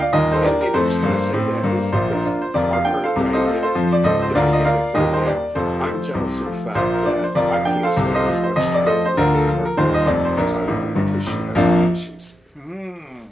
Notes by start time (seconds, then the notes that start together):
0.00 D5 F5
0.13 D#1 D#2 A#4 D#5
0.32 A4 C5
0.44 A#3 D4 G4 A#4 D5
0.61 G4 A#4
0.74 F2 A3 A4 C5
1.02 G2 A#3
1.33 A2 C4
1.63 G2 A#3
1.92 A#1 A#2 F4 C5
2.11 D4 F4 A#4
2.25 A#3 D4 F4
2.42 C5
2.54 F1 F2 F4 A#4 D5
2.73 F5
2.85 A#3 D4 F4 G5
3.04 A4 C5 F5
3.16 C2 C3
3.33 A4 C5 D#5
3.45 A3 C4 F4
3.63 F4 A4 C5
3.75 F2 F3
3.92 D5
4.04 C#1 C#2 A4 C5 D#5
4.22 C5
4.35 D2 D3 F4 A#4 D5
4.53 D#5
4.65 A#3 F4 A#4 D5 F5
4.95 D#1 D#2 G4 A#4 D#5
5.14 C5
5.26 A#3 G4 D5
5.55 F1 F2 F4 A4 C5
5.84 F3 A3 F4
6.15 C2 C3
6.45 F3 A3 F4
6.75 A#1 A#2 F4 C5
6.94 A#4
7.06 F3 A#3 D4 D5
7.24 C5
7.35 F1 F2 F4 A#4 D5
7.52 F5
7.65 F3 A#3 D4 G5
7.83 A4 C5 F5
7.96 C2 C3
8.14 A4 C5 D#5
8.26 F3 A3 F4
8.44 C5
8.56 F1 F2 D#5
8.74 D5
8.86 F3 A3 F4 A4 C5 D#5
9.06 C5
9.17 D2 D3 D4 F4 A#4
9.35 A4
9.47 F3 A#3 F4
9.65 A#4
9.77 D#1 D#2 G3 A#3 D#4 C5
9.94 D#5
10.06 F1 F2 F3 A3 D#4 D5
10.25 C5
10.37 A#1 A#2 D4 F4 A#4
10.68 A1 A2
10.95 G1 G2
11.26 A1 A2
11.55 A#1 F2 F3 A#3 D4 F4